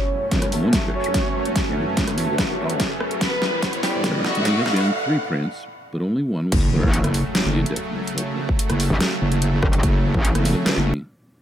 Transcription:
Already playing: supersaw synth F#2 F#3 A3 C#4, violin section C#4 C#5, ambient pad E4 F#4 A4, riser
0.23 ambient pad B4 A5
0.31 kick, snare, closed hi-hat
0.42 ambient pad E5, cross-stick, closed hi-hat
0.52 violin section A3 A4, open hi-hat
0.73 kick, snare, closed hi-hat
0.94 violin section C#4 C#5
1.04 closed hi-hat
1.14 kick, snare, closed hi-hat
1.45 closed hi-hat
1.56 kick, snare, closed hi-hat
1.97 kick, snare, closed hi-hat
2.07 cross-stick, closed hi-hat
2.18 open hi-hat
2.38 kick, cross-stick, snare, closed hi-hat
2.70 closed hi-hat
2.80 kick, snare, closed hi-hat
3.00 cross-stick
3.11 closed hi-hat
3.21 supersaw synth E2 E3 G3 B3, violin section B3 B4, ambient pad E4, kick, snare, closed hi-hat
3.42 snare
3.62 ambient pad A4, kick, snare, closed hi-hat
3.73 closed hi-hat
3.83 violin section G3 G4, snare, open hi-hat
3.95 ambient pad B5
4.04 ambient pad D5, kick, snare, closed hi-hat
4.25 violin section F#4, snare
4.35 closed hi-hat
4.45 kick, snare, closed hi-hat
4.66 snare
4.76 closed hi-hat
6.52 wobble bass F#1, supersaw synth C#3 F#3 A3, kick, closed hi-hat, crash, impact
6.83 wobble bass A1, kick
6.94 closed hi-hat
7.04 wobble bass F#1, cross-stick, closed hi-hat
7.14 open hi-hat
7.35 snare, closed hi-hat
7.45 wobble bass F#1
7.66 closed hi-hat
7.76 closed hi-hat
8.07 closed hi-hat
8.18 closed hi-hat
8.49 kick
8.59 closed hi-hat
8.70 wobble bass F#1, cross-stick, closed hi-hat
8.80 open hi-hat
8.90 wobble bass G1
9.00 cross-stick, snare, closed hi-hat
9.21 wobble bass F#1
9.32 closed hi-hat
9.42 closed hi-hat
9.63 wobble bass F#1, kick, cross-stick
9.73 closed hi-hat
9.83 wobble bass F#1, kick, closed hi-hat
10.14 wobble bass A1, kick
10.25 closed hi-hat
10.35 wobble bass F#1, cross-stick, closed hi-hat
10.45 open hi-hat
10.66 snare, closed hi-hat
10.76 wobble bass F#1

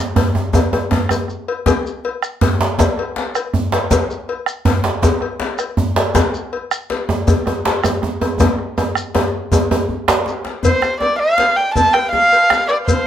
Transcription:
0.16 bombo rim, cowbell, djembe slap, djembe bass
0.35 djembe slap, djembe tone
0.53 bombo low, cowbell, djembe tone, djembe bass, shekere
0.72 cowbell, djembe slap, djembe tone
0.91 djembe slap, djembe bass
1.09 bombo rim, cowbell, djembe tone, shekere
1.28 bombo rim, shekere
1.48 cowbell
1.66 bombo low, cowbell, djembe slap, djembe tone, djembe bass, shekere
1.86 shekere
2.04 cowbell, djembe slap
2.23 bombo rim, shekere
2.41 cowbell, djembe slap, djembe bass
2.61 djembe slap
2.78 bombo low, cowbell, djembe slap, djembe tone, djembe bass, shekere
2.98 bombo rim, cowbell
3.16 djembe slap
3.35 bombo rim, cowbell, shekere
3.53 bombo rim, djembe bass
3.72 cowbell, djembe slap
3.91 bombo low, cowbell, djembe slap, djembe tone, djembe bass, shekere
4.11 shekere
4.28 cowbell, djembe slap
4.46 bombo rim, shekere
4.65 cowbell, djembe slap, djembe bass
4.84 bombo rim, djembe slap
5.02 bombo low, cowbell, djembe slap, djembe tone, djembe bass, shekere
5.21 bombo rim, cowbell
5.40 djembe slap
5.58 bombo rim, cowbell, shekere
5.77 bombo rim, djembe bass
5.96 cowbell, djembe slap
6.15 bombo low, cowbell, djembe slap, djembe tone, djembe bass, shekere
6.34 shekere
6.53 cowbell, djembe slap
6.71 bombo rim, shekere
6.90 cowbell, djembe slap
7.09 bombo rim, djembe tone
7.27 bombo low, cowbell, djembe tone, djembe bass, shekere
7.46 bombo rim, cowbell, djembe tone
7.65 djembe slap
7.84 bombo rim, cowbell, djembe tone, shekere
8.02 bombo rim, djembe tone
8.21 cowbell, djembe tone
8.40 bombo low, cowbell, djembe slap, djembe tone, djembe bass, shekere
8.58 bombo rim
8.78 cowbell, djembe tone, shekere
8.95 bombo rim, shekere
9.15 cowbell, djembe slap, djembe tone
9.52 bombo low, cowbell, djembe tone, djembe bass, shekere
9.71 cowbell, djembe tone
9.89 djembe bass
10.08 bombo rim, cowbell, djembe slap, djembe bass, shekere
10.26 djembe slap, shekere
10.45 bombo rim, djembe slap
10.63 erhu C5, bombo low, cowbell, djembe bass, shekere
10.82 bombo rim, djembe slap, shekere
11.01 erhu D5, bombo rim, cowbell, djembe slap, djembe tone
11.19 erhu F5
11.38 cowbell, djembe slap, shekere
11.56 erhu G5, djembe slap
11.75 erhu A5, bombo low, cowbell, djembe bass, shekere
11.93 erhu G5, bombo rim, cowbell, djembe slap
12.12 erhu F5, bombo rim, djembe slap, djembe tone
12.32 cowbell, djembe slap, shekere
12.50 bombo rim, djembe slap, shekere
12.68 erhu D5, bombo rim, cowbell
12.87 erhu C5, bombo low, cowbell, djembe bass, shekere

